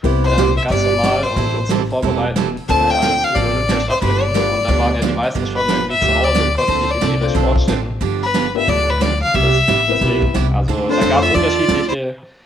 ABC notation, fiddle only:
X:1
M:4/4
L:1/8
Q:"Swing" 1/4=180
K:C
V:1 name="Fiddle"
z c2 e d3 c- | c2 z6 | a g2 f d3 c | B d6 z |
z B2 e2 d2 c- | c d2 z4 z | z B2 e d B d f | e6 z2 |
z c2 e d3 c |]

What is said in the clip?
ähm, ganz normal und uns so vorbereiten, äh, als es würde Olympia stattfinden. Und da waren ja die meisten schon irgendwie zu Hause und konnten nicht in ihre Sportstätten. Mm, mhm. Das, deswegen, also da gab es unterschiedliche